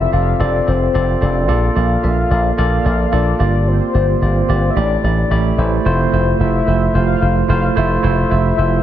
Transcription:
Already playing: tine electric piano C4 F4 A4 D5 F5, soft synth lead E5
0.12 slap bass F1, tine electric piano C4 F4 A4 D5, soft synth lead F5
0.39 slap bass F1, tine electric piano C4 F4 A4 D5, soft synth lead D5
0.67 slap bass F1, tine electric piano C4 F4 A4 D5, soft synth lead C5
0.94 slap bass F1, tine electric piano C4 F4 A4 D5
1.21 slap bass F1, tine electric piano C4 F4 A4 D5, soft synth lead D5
1.48 slap bass A#1, tine electric piano A#3 F4 A4 D5
1.75 slap bass A#1, tine electric piano A#3 F4 A4 D5, soft synth lead F5
2.03 slap bass A#1, tine electric piano A#3 F4 A4 E5
2.30 slap bass A#1, tine electric piano A#3 F4 A4 D5
2.57 slap bass A#1, tine electric piano A#3 F4 A4 D5, soft synth lead F5
2.85 slap bass A#1, tine electric piano A#3 F4 A4 D5
3.12 slap bass A#1, tine electric piano A#3 F4 A4 D5, soft synth lead D5
3.39 slap bass G1, tine electric piano A#3 F4 G4 D5
3.68 soft synth lead C5
3.94 slap bass G1, tine electric piano A#3 F4 G4 D5
4.21 slap bass G1, tine electric piano A#3 F4 G4 D5
4.48 slap bass G1, tine electric piano A#3 F4 G4 D5
4.70 soft synth lead E5
4.76 slap bass A1, tine electric piano A3 E4 G4 D5, soft synth lead D5
5.03 slap bass A1, tine electric piano A3 E4 G4 D5
5.30 slap bass A1, tine electric piano A3 E4 G4 D5
5.58 slap bass A1, tine electric piano A3 E4 G4 C5
5.85 slap bass F1, tine electric piano A3 E4 F4 C5, soft synth lead C5
6.13 slap bass F1, tine electric piano A3 E4 F4 C5
6.40 slap bass F1, tine electric piano A3 E4 F4 C5, soft synth lead E5
6.67 slap bass F1, tine electric piano A3 E4 F4 C5
6.94 slap bass F1, tine electric piano A3 E4 F4 C5, soft synth lead F5
7.21 slap bass F1, tine electric piano A3 E4 F4 C5
7.49 slap bass F1, tine electric piano A3 E4 F4 C5, soft synth lead F5
7.76 slap bass F1, tine electric piano A3 E4 F4 C5, soft synth lead E5
8.03 slap bass F1, tine electric piano A3 E4 F4 C5
8.30 slap bass F1, tine electric piano A3 E4 F4 C5
8.58 slap bass F1, tine electric piano A3 E4 F4 C5

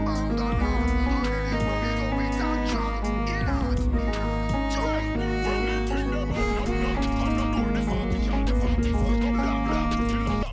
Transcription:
Already playing: detuned saw bass G#1, cello G#3
0.00 felt piano D#4
0.15 felt piano D#4
0.30 felt piano A#3, cello A#3
0.61 felt piano G#3, cello B3
0.76 felt piano A#3
1.06 felt piano C#4
1.21 felt piano B3
1.51 felt piano A#3, cello D#4
1.66 felt piano G#3
1.82 felt piano A#3
2.12 cello B3, felt piano C#4
2.42 felt piano D#4
2.57 felt piano D#4
2.72 detuned saw bass G#1, felt piano A#3, cello A#3
3.02 felt piano G#3, cello A#3
3.17 felt piano A#3
3.48 felt piano C#4
3.63 felt piano B3
3.93 felt piano A#3, cello D#4
4.07 felt piano G#3
4.23 felt piano A#3
4.54 felt piano C#4
4.84 felt piano D#4
4.99 felt piano D#4
5.15 detuned saw bass G#1, felt piano A#3, cello F#4
5.45 felt piano G#3
5.60 felt piano A#3
5.90 felt piano C#4
6.05 felt piano B3
6.36 felt piano A#3, cello G#4
6.50 felt piano G#3
6.66 felt piano A#3, cello F#4
6.96 cello A#3, felt piano C#4
7.27 felt piano D#4
7.41 felt piano D#4
7.57 detuned saw bass G#1, cello G#3, felt piano A#3
7.87 cello F#3, felt piano G#3
8.02 felt piano A#3
8.18 cello G#3
8.33 felt piano C#4
8.47 cello A#3, felt piano B3
8.78 felt piano A#3
8.94 felt piano G#3
9.09 felt piano A#3
9.38 felt piano C#4
9.69 felt piano D#4
9.84 felt piano D#4
9.99 felt piano A#3
10.29 felt piano G#3

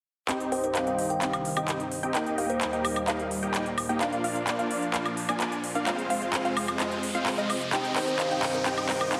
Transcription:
0.29 supersaw synth C2 G2 D#3 C4 D#4 G4 D#5 G5, synth pluck G5, clap, closed hi-hat, riser
0.40 closed hi-hat
0.52 supersaw synth C4 D#4 G4 D#5 G5, kalimba C5, synth pluck G5, open hi-hat
0.64 kalimba C5, closed hi-hat
0.75 kalimba F5, clap, closed hi-hat
0.87 supersaw synth C4 D#4 G4 D#5 G5, kalimba F5, synth pluck G5, closed hi-hat
0.99 open hi-hat
1.10 kalimba G5, closed hi-hat
1.22 supersaw synth C4 D#4 G4 D#5 F5, synth pluck F5, clap, closed hi-hat
1.33 closed hi-hat, high woodblock
1.45 open hi-hat
1.57 supersaw synth C4 D#4 G4 D#5 G5, synth pluck G5, closed hi-hat, high woodblock
1.68 clap, closed hi-hat
1.80 closed hi-hat
1.92 open hi-hat
2.03 supersaw synth C4 D#4 G4 D#5 G5, synth pluck G5, closed hi-hat
2.15 supersaw synth D#2 A#2 G3 A#3 D#4 G4 D#5 G5, synth pluck G5, clap, closed hi-hat
2.26 closed hi-hat
2.38 supersaw synth A#3 D#4 G4 D#5 G5, kalimba F5, synth pluck G5, open hi-hat
2.50 kalimba C5, closed hi-hat
2.61 clap, closed hi-hat
2.73 supersaw synth A#3 D#4 G4 D#5 G5, synth pluck G5, closed hi-hat
2.85 open hi-hat, high woodblock
2.96 closed hi-hat, high woodblock
3.08 supersaw synth A#3 D#4 G4 D#5 F5, synth pluck F5, clap, closed hi-hat
3.20 closed hi-hat
3.31 open hi-hat
3.43 supersaw synth A#3 D#4 G4 D#5 G5, synth pluck G5, closed hi-hat
3.54 clap, closed hi-hat
3.66 closed hi-hat
3.78 open hi-hat, high woodblock
3.89 supersaw synth A#3 D#4 G4 D#5 G5, synth pluck G5, closed hi-hat
4.01 supersaw synth A#2 F3 A#3 D4 F4 D5 F5, synth pluck F5, clap, closed hi-hat
4.13 closed hi-hat
4.24 supersaw synth A#3 D4 F4 D5 F5, synth pluck F5, open hi-hat
4.36 closed hi-hat
4.47 clap, closed hi-hat
4.59 supersaw synth A#3 D4 F4 D5 F5, synth pluck F5, closed hi-hat
4.71 open hi-hat
4.82 closed hi-hat
4.94 supersaw synth A#3 D4 F4 D5 F5, synth pluck F5, clap, closed hi-hat
5.06 closed hi-hat, high woodblock
5.17 open hi-hat
5.29 supersaw synth A#3 D4 F4 D5 G#5, synth pluck G#5, closed hi-hat, high woodblock
5.40 clap, closed hi-hat
5.52 closed hi-hat
5.64 open hi-hat
5.75 supersaw synth A#3 D4 F4 D5 F5, synth pluck F5, closed hi-hat
5.87 supersaw synth F2 C3 G#3 C4 F4 C5 F5, synth pluck F5, clap, closed hi-hat
5.99 closed hi-hat
6.10 supersaw synth G#3 C4 F4 C5 F5, synth pluck F5, open hi-hat
6.22 closed hi-hat
6.33 clap, closed hi-hat
6.45 supersaw synth G#3 C4 F4 C5 F5, synth pluck F5, closed hi-hat
6.57 open hi-hat, high woodblock
6.68 closed hi-hat, high woodblock
6.80 supersaw synth G#3 C4 F4 C5 D#5, synth pluck D#5, clap, closed hi-hat
6.92 closed hi-hat
7.03 open hi-hat
7.15 supersaw synth G#3 C4 F4 C5 F5, synth pluck F5, closed hi-hat
7.26 clap, open hi-hat
7.38 supersaw synth G#3 C4 F4 C5 D#5, synth pluck D#5, closed hi-hat
7.50 open hi-hat, high woodblock
7.61 closed hi-hat
7.73 supersaw synth C2 G2 D#3 C4 D#4 G4 D#5 G5, synth pluck G5, clap, closed hi-hat
7.85 closed hi-hat
7.96 supersaw synth C4 D#4 G4 D#5 G5, kalimba C5, synth pluck G5, clap, open hi-hat
8.08 kalimba C5, closed hi-hat
8.19 kalimba F5, clap, closed hi-hat
8.31 supersaw synth C4 D#4 G4 D#5 G5, kalimba F5, synth pluck G5, closed hi-hat
8.43 clap, open hi-hat
8.54 kalimba C5, closed hi-hat
8.66 supersaw synth C4 D#4 G4 D#5 G5, synth pluck G5, clap, closed hi-hat
8.78 closed hi-hat, high woodblock
8.89 supersaw synth C4 D#4 G4 D#5 G5, kalimba C5, synth pluck G5, clap, open hi-hat
9.01 kalimba C5, closed hi-hat, high woodblock
9.13 kalimba F5, clap, closed hi-hat

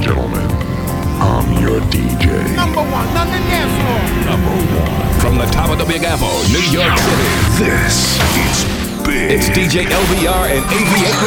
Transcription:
Already playing: tine electric piano G3 A#3 D4
0.07 synth drone F3 G3 C4 G4 C5, handpan F3, tine electric piano G3 C4 F4, kick, shaker
0.24 handpan G3
0.35 fretless electric bass F1, handpan C4, shaker
0.49 tine electric piano G3 C4 F4, handpan C4, kick, shaker
0.61 handpan C4, cross-stick, mid tom, shaker
0.86 tine electric piano G3 C4 F4, frame drum, shaker
1.03 fretless electric bass F1, kick, shaker
1.15 shaker
1.30 handpan F4
1.41 handpan C4, mid tom, shaker
1.56 fretless electric bass F2, frame drum, shaker
1.67 handpan C4, cross-stick, shaker
1.83 fretless electric bass G1, kick
1.94 handpan F4, shaker
2.10 shaker
2.19 handpan F3, tine electric piano G3 C4 F4, kick, mid tom, shaker
2.35 handpan G3
2.47 fretless electric bass F1, handpan C4, shaker
2.61 tine electric piano G3 C4 F4, handpan C4, kick, shaker
2.73 handpan C4, cross-stick, shaker
2.98 tine electric piano G3 C4, mid tom, frame drum, shaker
3.02 tine electric piano F4
3.15 fretless electric bass F1, kick, shaker
3.27 shaker
3.42 fretless electric bass F1, handpan F4
3.53 handpan C4, shaker
3.69 shaker
3.80 handpan C4, cross-stick, mid tom, shaker
3.95 kick, cross-stick
4.06 handpan F4, shaker
4.22 fretless electric bass F1, shaker
4.32 handpan F3, tine electric piano G3 C4 F4, kick, shaker
4.48 handpan G3
4.59 fretless electric bass F1, handpan C4, mid tom, shaker
4.74 tine electric piano G3 C4 F4, handpan C4, kick, shaker
4.86 handpan C4, cross-stick, shaker
5.11 tine electric piano G3 C4, frame drum, shaker
5.15 tine electric piano F4
5.28 fretless electric bass F1, kick, shaker
5.39 mid tom, shaker
5.54 handpan F4
5.65 handpan C4, shaker
5.81 fretless electric bass F2, frame drum, shaker
5.92 handpan C4, cross-stick, shaker
6.07 fretless electric bass G1, kick
6.18 handpan F4, mid tom, shaker
6.34 shaker
6.44 handpan F3, tine electric piano G3 C4 F4, kick, shaker
6.60 handpan G3
6.72 fretless electric bass F1, handpan C4, shaker
6.86 tine electric piano G3 C4 F4, handpan C4, kick, shaker
6.98 handpan C4, cross-stick, mid tom, shaker
7.22 tine electric piano G3 C4 F4, frame drum, shaker
7.40 fretless electric bass F1, kick, shaker
7.52 shaker
7.66 handpan F4
7.78 handpan C4, mid tom, shaker
7.93 fretless electric bass C2, shaker
8.04 handpan C4, cross-stick, shaker
8.19 kick, cross-stick
8.31 handpan F4, shaker
8.46 frame drum, shaker
8.56 synth drone D3 G3 A#3 G4 A#4, tine electric piano G3 A#3 D4, handpan G3, shaker
8.73 handpan A#3
8.84 handpan D4, shaker
8.98 tine electric piano G3 A#3 D4, handpan D4, shaker
9.11 handpan D4, shaker
9.35 tine electric piano G3 A#3, shaker
9.39 tine electric piano D4
9.52 shaker
9.64 shaker
9.79 handpan G4
9.90 handpan D4, shaker
10.06 shaker
10.17 handpan D4, shaker
10.43 handpan G4, shaker
10.59 shaker
10.69 tine electric piano G3 A#3 D4, handpan G3, shaker
10.85 handpan A#3
10.97 handpan D4, shaker
11.10 tine electric piano G3 A#3 D4, handpan D4, shaker

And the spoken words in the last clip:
gentlemen, I'm your DJ. Number one on the dance floor. Number one. From the top of the Big Apple, New York City. This is big. It's DJ LBR and AV8